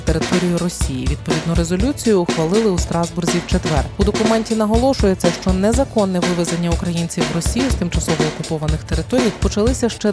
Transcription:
0.07 kick medium
0.07 closed hi-hat medium
0.21 snare medium
0.32 snare loud
0.32 closed hi-hat medium
0.57 closed hi-hat medium
0.81 kick medium
0.81 closed hi-hat medium
1.06 kick medium
1.06 closed hi-hat medium
1.30 snare loud
1.30 closed hi-hat medium
1.55 kick medium
1.55 closed hi-hat medium
1.80 kick loud
1.80 closed hi-hat medium
2.05 closed hi-hat medium
2.29 snare loud
2.29 closed hi-hat medium
2.54 snare soft
2.54 closed hi-hat medium
2.78 kick loud
2.78 closed hi-hat medium
2.92 closed hi-hat soft
3.03 closed hi-hat medium
3.27 snare loud
3.27 closed hi-hat medium
3.52 kick medium
3.52 closed hi-hat medium
3.65 snare medium
3.77 kick loud
3.77 closed hi-hat medium
4.01 kick loud
4.01 closed hi-hat medium
4.14 snare medium
4.25 snare loud
4.25 closed hi-hat medium
4.50 closed hi-hat medium
4.74 kick loud
4.74 closed hi-hat medium
4.99 kick medium
4.99 closed hi-hat medium
5.24 snare loud
5.24 closed hi-hat medium
5.49 kick medium
5.49 closed hi-hat medium
5.73 kick loud
5.73 closed hi-hat medium
5.98 closed hi-hat medium
6.22 snare loud
6.22 closed hi-hat medium
6.47 snare soft
6.47 closed hi-hat medium
6.72 kick loud
6.72 closed hi-hat medium
6.85 closed hi-hat soft
6.97 closed hi-hat medium
7.21 snare loud
7.21 closed hi-hat medium
7.45 kick medium
7.45 closed hi-hat medium
7.59 snare medium
7.70 kick loud
7.70 closed hi-hat medium
7.94 kick medium
7.94 closed hi-hat medium
8.08 snare medium
8.19 snare loud
8.19 closed hi-hat medium
8.44 closed hi-hat medium
8.68 kick loud
8.68 closed hi-hat medium
8.93 kick medium
8.93 closed hi-hat medium
9.18 snare loud
9.18 closed hi-hat medium
9.42 kick loud
9.42 closed hi-hat medium
9.67 kick loud
9.67 closed hi-hat medium
9.92 closed hi-hat medium

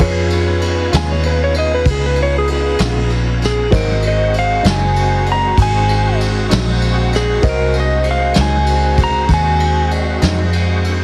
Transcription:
0.00 0.91 F2 medium
0.00 3.68 B3 medium
0.00 3.68 C#4 medium
0.00 3.56 D#4 medium
0.00 3.56 F4 medium
0.00 3.68 F4 medium
0.00 3.68 G#4 medium
0.00 3.56 B4 medium
0.00 3.68 B4 medium
0.00 3.68 C#5 medium
0.00 kick loud
0.30 ride medium
0.61 ride medium
0.92 1.84 D#2 medium
0.92 1.13 C#3 medium
0.92 1.12 G#3 medium
0.92 1.12 B3 medium
0.92 1.12 F4 medium
0.92 snare loud
0.92 ride medium
0.97 1.10 G#5 medium
1.12 1.26 C#5 medium
1.23 1.41 B4 medium
1.23 ride medium
1.44 1.57 C#5 medium
1.54 ride medium
1.58 1.72 D#5 medium
1.74 1.88 B4 medium
1.86 2.76 C#2 medium
1.86 kick loud
1.86 ride medium
1.91 2.04 G#4 medium
2.06 2.19 B4 medium
2.16 ride medium
2.23 2.35 C#5 medium
2.38 2.51 G#4 medium
2.48 ride medium
2.52 3.11 G#4 medium
2.79 3.70 A#1 loud
2.79 2.99 C#3 medium
2.79 2.99 G#3 medium
2.79 2.99 B3 medium
2.79 2.98 F4 medium
2.79 snare loud
2.79 ride medium
3.10 ride soft
3.42 3.74 G#4 medium
3.42 snare soft
3.42 ride medium
3.71 4.62 G#1 medium
3.71 3.90 G#2 medium
3.71 3.91 F#3 medium
3.71 10.96 G#3 medium
3.71 3.91 C4 medium
3.71 10.96 C4 medium
3.71 7.41 C4 medium
3.71 3.92 D#4 medium
3.71 7.39 F#4 soft
3.71 10.96 F#4 medium
3.71 7.40 F#4 medium
3.71 7.39 A#4 soft
3.71 7.39 C5 soft
3.71 7.40 D#5 medium
3.71 kick loud
3.71 ride medium
3.75 7.41 G#3 medium
3.75 4.04 A#4 medium
4.02 ride medium
4.07 4.36 D#5 medium
4.34 ride medium
4.39 4.67 F5 medium
4.63 5.55 F#1 medium
4.63 4.84 G#2 medium
4.63 4.84 F#3 medium
4.63 4.83 C4 medium
4.63 4.83 D#4 medium
4.63 snare loud
4.63 ride medium
4.70 5.28 G#5 medium
4.96 ride medium
5.26 ride medium
5.32 5.60 A#5 medium
5.58 6.48 G#1 medium
5.58 kick loud
5.58 ride medium
5.62 6.20 G#5 medium
5.89 ride medium
6.21 ride medium
6.50 7.42 A#1 loud
6.50 6.70 G#2 medium
6.50 6.69 F#3 medium
6.50 6.69 C4 medium
6.50 6.69 D#4 medium
6.50 snare loud
6.50 ride medium
6.82 ride medium
7.13 7.45 G#4 medium
7.13 snare soft
7.13 ride medium
7.42 8.34 C2 medium
7.42 11.04 G#3 medium
7.42 11.04 C4 medium
7.42 11.04 F#4 soft
7.42 11.04 F#4 medium
7.42 11.04 A#4 medium
7.42 11.04 C5 soft
7.42 11.04 D#5 medium
7.42 kick loud
7.42 ride medium
7.49 7.77 A#4 medium
7.73 ride medium
7.80 8.07 D#5 medium
8.04 ride medium
8.11 8.38 F5 medium
8.34 9.27 C#2 medium
8.34 8.56 G#2 medium
8.34 8.56 F#3 medium
8.34 8.55 C4 medium
8.34 8.55 D#4 medium
8.34 snare loud
8.34 ride medium
8.41 8.99 G#5 medium
8.66 ride medium
8.97 kick medium
8.97 ride medium
9.04 9.31 A#5 medium
9.28 10.19 D#2 medium
9.28 kick loud
9.28 ride medium
9.34 9.92 G#5 medium
9.60 ride medium
9.91 ride medium
10.22 11.04 F2 loud
10.22 10.42 G#2 medium
10.22 10.42 F#3 medium
10.22 10.41 C4 medium
10.22 10.41 D#4 medium
10.22 snare loud
10.22 ride medium
10.53 ride medium
10.84 ride medium

